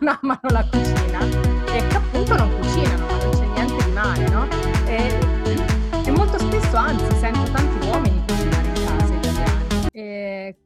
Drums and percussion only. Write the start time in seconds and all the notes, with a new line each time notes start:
0.50 kick, closed hi-hat, shekere
0.61 shekere
0.73 shekere
0.85 closed hi-hat, shekere
0.97 kick, clap, closed hi-hat, shekere
1.08 closed hi-hat, shekere
1.21 shekere
1.32 closed hi-hat, shekere
1.44 kick, closed hi-hat, shekere
1.56 shekere
1.67 shekere
1.80 closed hi-hat, shekere
1.91 kick, clap, closed hi-hat, shekere
2.03 shekere
2.14 shekere
2.26 closed hi-hat, shekere
2.38 kick, closed hi-hat, shekere
2.50 shekere
2.63 shekere
2.74 closed hi-hat, shekere
2.85 kick, clap, closed hi-hat, shekere
2.97 closed hi-hat, shekere
3.09 shekere
3.21 closed hi-hat, shekere
3.33 kick, closed hi-hat, shekere
3.45 shekere
3.56 shekere
3.68 closed hi-hat, shekere
3.80 kick, clap, closed hi-hat, shekere
3.92 shekere
4.04 shekere
4.16 closed hi-hat, shekere
4.27 kick, closed hi-hat, shekere
4.39 shekere
4.52 shekere
4.63 closed hi-hat, shekere
4.75 kick, clap, closed hi-hat, shekere
4.86 closed hi-hat, shekere
4.98 shekere
5.10 closed hi-hat, shekere
5.22 kick, closed hi-hat, shekere
5.34 shekere
5.45 shekere
5.57 closed hi-hat, shekere
5.69 kick, clap, closed hi-hat, shekere
5.81 shekere
5.93 shekere
6.05 closed hi-hat, shekere
6.16 kick, closed hi-hat, shekere
6.28 closed hi-hat, shekere
6.40 shekere
6.51 closed hi-hat, shekere
6.64 kick, clap, closed hi-hat, shekere
6.75 closed hi-hat, shekere
6.88 shekere
6.99 closed hi-hat, shekere
7.11 kick, closed hi-hat, shekere
7.23 shekere
7.34 shekere
7.46 closed hi-hat, shekere
7.58 kick, clap, closed hi-hat, shekere
7.70 shekere
7.82 shekere
7.93 closed hi-hat, shekere
8.05 kick, closed hi-hat, shekere
8.18 shekere
8.29 open hi-hat, shekere
8.40 closed hi-hat, shekere
8.53 kick, clap, closed hi-hat, shekere
8.63 closed hi-hat, shekere
8.75 open hi-hat, shekere
8.88 closed hi-hat, shekere
9.00 kick, closed hi-hat, shekere
9.12 shekere
9.23 open hi-hat, shekere
9.35 closed hi-hat, shekere
9.47 kick, clap, closed hi-hat, shekere
9.59 shekere
9.71 open hi-hat, shekere
9.83 closed hi-hat, shekere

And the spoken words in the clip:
amano la cucina e che appunto non cucinano, ma non c'è niente di male, no? E, e molto spesso, anzi, sento tanti uomini cucinare in casa italiani e